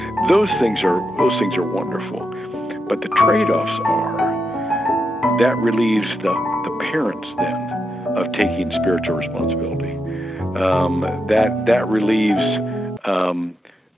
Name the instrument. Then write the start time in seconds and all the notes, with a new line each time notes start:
grand piano
Already playing: D2 A2 F#3 B5
0.17 F#3 A5
0.50 D3 G#5
0.84 F#3 A5
1.19 B2 D5 B5
1.52 F#4
1.87 F#3
2.20 F#4
2.54 D4
2.87 F#4
3.12 D6
3.18 A2 E5 C#6
3.54 E4
3.85 E3 A5
4.19 E4 F#5
4.54 C#4
4.70 G#5
4.85 E4 A5
5.23 B2 D5 B5
5.58 D4
5.94 F#3
6.27 C#6
6.31 D4
6.36 B5
6.45 A5
6.52 B5
6.68 A3
7.04 D4
7.38 B2 D5 G#5
7.71 F#3 F#5
8.06 B3 D5
8.39 E2 D5 F#5
8.73 B2 E5
9.06 D3 D5
9.39 E2 E4 C#5
9.72 C#3
10.05 E3
10.39 F#2
10.72 C#3 A5
11.05 A3 F#5
11.37 B2 D5 F#5
11.68 F#3
12.03 D4
12.29 F#5
12.36 B2 G#4 E5
12.71 G#3